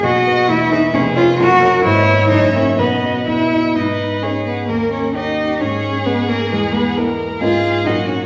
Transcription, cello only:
\new Staff \with { instrumentName = "Cello" } { \time 2/4 \key b \major \tempo 4 = 132 fis'4 e'8 dis'8 | cis'8 eis'8 fis'4 | e'4 dis'8 cis'8 | b4 e'4 |
\key gis \minor dis'4 cis'8 b8 | ais8 cis'8 dis'4 | cis'4 b8 ais8 | gis8 b8 r4 |
\key cis \mixolydian eis'4 dis'8 cis'8 | }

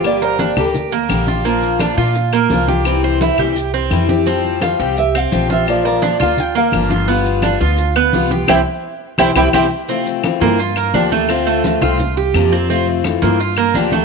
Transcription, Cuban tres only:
\new Staff \with { instrumentName = "Cuban tres" } { \time 4/4 \key f \major \tempo 4 = 171 g'8 bes'8 d'8 g'4 bes4 f'8 | bes4 d'8 f'4 bes4 g'8~ | g'8 c''8 e'8 g'4 c'4 g'8 | c'4 f'8 g'4 c'4 f'8~ |
f'8 bes'8 d'8 f'4 bes4 f'8 | b4 d'8 f'4 b4 g'8 | <c' e' g'>8 r4. <c' e' g'>8 <c' e' g'>8 <c' e' g'>8 r8 | c'8 r4 bes8 f'8 bes8 d'8 a8 |
c'8 a4 f'4 g'4 c'8 | c'8 r4 bes8 f'8 bes8 d'8 a8 | }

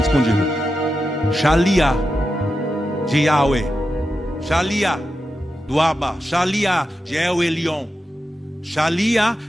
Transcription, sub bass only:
\new Staff \with { instrumentName = "Sub bass" } { \clef bass \time 4/4 \key gis \dorian \tempo 4 = 115 gis,,16 r16 gis,16 r4. gis,16 r16 gis,,16 r16 dis,,8 r16 | gis,,16 r16 gis,16 r4. r16 dis,,4 gis,16 fis,,16 | dis,,16 r16 dis,16 r4. dis,16 r16 dis,,16 r16 ais,,8 r16 | dis,,16 r16 dis,16 r2 r8. dis,,16 r16 | }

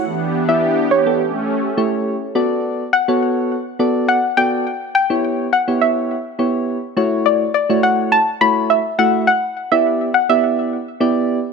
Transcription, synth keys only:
\new Staff \with { instrumentName = "Synth keys" } { \time 4/4 \key b \minor \tempo 4 = 104 r8. <b e' g' d''>8. r16 <b e' g' a'>16 r4 <a e' g' cis''>8. r16 | <b fis' a' d''>8. r8 <b fis' a' cis''>8. r8 <b fis' a' d''>8. r16 <b fis' a' d''>8 | r8. <b e' g' cis''>8. r16 <b e' g' cis''>8. r8 <b e' g' cis''>8. r16 | <a e' fis' cis''>8. r8 <a e' fis' cis''>8. r8 <a e' fis' cis''>8. r16 <a e' fis' e''>8 |
r8. <b e' g' d''>8. r16 <b e' g' d''>8. r8 <b e' g' d''>8. r16 | }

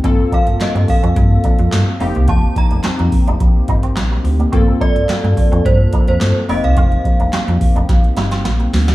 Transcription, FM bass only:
\new Staff \with { instrumentName = "FM bass" } { \clef bass \time 4/4 \key f \mixolydian \tempo 4 = 107 g,,8 r16 g,,16 g,16 g,16 r16 f,16 g,8 r16 f,16 g,16 r16 f,,16 c,16 | f,,8 r16 f,,16 f,16 f,16 r16 f,,16 r8 g,,8 bes,,8 d,8 | g,,8 r16 g,,16 g,16 g,16 r16 f,16 g,8 r16 f,16 g,16 r16 f,,16 c,16 | f,,8 r16 f,,16 f,16 f,16 r16 f,,16 r8 g,,8 bes,,8 d,8 | }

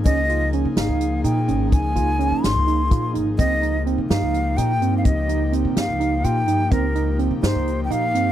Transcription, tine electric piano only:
\new Staff \with { instrumentName = "Tine electric piano" } { \time 7/8 \key c \phrygian \tempo 4 = 126 des'8 f'8 des'8 ees'4 ees'8 des'8~ | des'8 f'8 des'4 ees'8 f'8 ees'8 | c'8 ees'8 c'8 ees'4 ees'8 c'8~ | c'8 ees'8 c'4 ees'8 f'8 ees'8 |
c'8 ees'8 c'8 ees'4 ees'8 c'8 | }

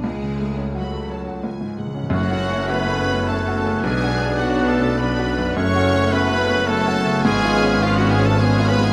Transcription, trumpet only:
\new Staff \with { instrumentName = "Trumpet" } { \time 3/4 \key fis \minor \tempo 4 = 104 r2. | fis'4 b'4 a'4 | gis'4 fis'8 a'8 b'4 | cis''4 b'4 a'4 |
gis'4 eis'16 fis'16 gis'16 a'16 gis'8 b'16 gis'16 | }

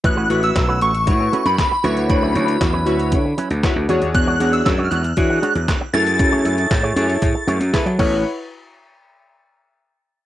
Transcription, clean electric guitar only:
\new Staff \with { instrumentName = "Clean electric guitar" } { \time 4/4 \key a \major \tempo 4 = 117 r16 <a cis' fis' b'>16 <a cis' fis' cis''>16 r8 <a cis' fis' b'>16 <a cis' fis' b'>16 r8. <a cis' fis' b'>16 r8. <fis cis' e' b'>16 r16 | r16 <fis cis' e' b'>16 <fis cis' e' cis''>16 r8 <fis cis' e' b'>16 <fis cis' e' b'>16 r8. <fis cis' e' b'>16 r8. <gis d' fis' cis''>16 r16 | r16 <gis d' fis' cis''>16 <gis d' fis' d''>16 r8 <gis d' fis' cis''>16 <gis d' fis' cis''>16 r8. <gis d' fis' cis''>16 r8. <a e' gis' cis''>16 r16 | r16 <a e' gis' cis''>16 <a e' gis' e''>16 r8 <a e' gis' cis''>16 <a e' gis' cis''>16 r8. <a e' gis' cis''>16 r8. <b fis' a' cis''>16 r16 |
r1 | }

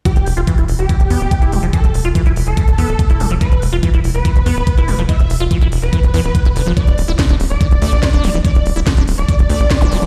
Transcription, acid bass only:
\new Staff \with { instrumentName = "Acid bass" } { \clef bass \time 4/4 \key e \phrygian \tempo 4 = 143 e16 r8 f'16 e16 e'16 r8 e16 r16 b16 r8 e'16 f16 f16 | e16 r8 f'16 e16 e'16 r8 e16 r16 b16 r8 e'16 f16 f16 | e16 r8 f'16 e16 e'16 r8 e16 r16 b16 r8 e'16 f16 f16 | e16 r8 f'16 e16 e'16 r8 e16 r16 e16 r8 e'16 d16 f16 |
d16 r8 e'16 d16 d'16 r8 d16 r16 a16 r8 d'16 e16 e16 | d16 r8 e'16 d16 d'16 r8 d16 r16 a16 r8 d'16 e16 e16 | }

